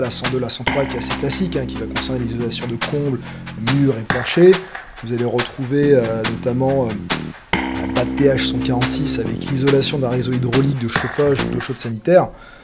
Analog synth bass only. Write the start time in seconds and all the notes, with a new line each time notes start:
Already playing: F1
0.24 D#1
0.67 C2
2.38 F1
2.81 F1
3.67 D#1
5.82 F1
6.25 F1
7.10 D#1
7.53 C2
9.24 F1
9.67 F1
10.53 D#1
11.38 A#1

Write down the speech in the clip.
la 102, la 103 qui est assez classique, hein, qui va concerner l'isolation de combles, murs et planchers. Vous allez retrouver euh, notamment euh, la BAT TH 146 avec l'isolation d'un réseau hydraulique de chauffage ou d'eau chaude sanitaire.